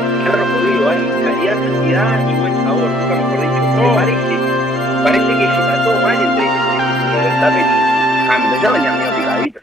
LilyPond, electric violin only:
\new Staff \with { instrumentName = "Electric violin" } { \time 3/4 \key c \mixolydian \tempo 4 = 76 c''2 r4 | r8 e''8 d''4 c''4 | f''2 bes''8 g''8 | a''2 f''8 e''8 | }